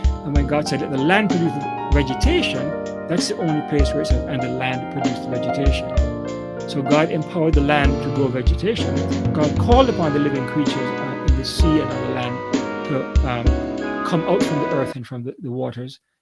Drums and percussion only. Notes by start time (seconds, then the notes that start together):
0.04 kick, closed hi-hat, tambourine
0.35 kick, closed hi-hat, tambourine
0.67 closed hi-hat, tambourine
0.98 closed hi-hat
1.30 snare, closed hi-hat, tambourine
1.61 closed hi-hat
1.92 kick, closed hi-hat, tambourine
2.23 kick, closed hi-hat, tambourine
2.54 closed hi-hat, tambourine
2.86 closed hi-hat
3.18 snare, closed hi-hat, tambourine
3.48 closed hi-hat
3.79 kick, closed hi-hat, tambourine
4.10 kick, closed hi-hat, tambourine
4.41 closed hi-hat, tambourine
4.73 closed hi-hat
5.04 snare, closed hi-hat, tambourine
5.35 closed hi-hat
5.66 kick, closed hi-hat, tambourine
5.97 kick, closed hi-hat, tambourine
6.28 closed hi-hat, tambourine
6.60 closed hi-hat
6.90 snare, closed hi-hat, tambourine
7.22 closed hi-hat
7.53 kick, closed hi-hat, tambourine
7.84 kick, crash, tambourine
8.15 ride, tambourine
8.47 kick, ride
8.78 snare, tambourine
8.96 snare
9.11 snare
9.25 mid tom
9.41 snare, tambourine
9.56 floor tom
9.72 kick, crash, tambourine
10.02 ride, tambourine
10.35 ride
10.65 snare, ride, tambourine
10.98 ride
11.28 kick, ride, tambourine
11.60 kick, ride, tambourine
11.90 ride, tambourine
12.23 ride
12.53 snare, ride, tambourine
12.85 ride
13.15 kick, ride, tambourine
13.47 kick, ride, tambourine
13.77 ride, tambourine
14.09 ride
14.40 snare, ride, tambourine
14.71 ride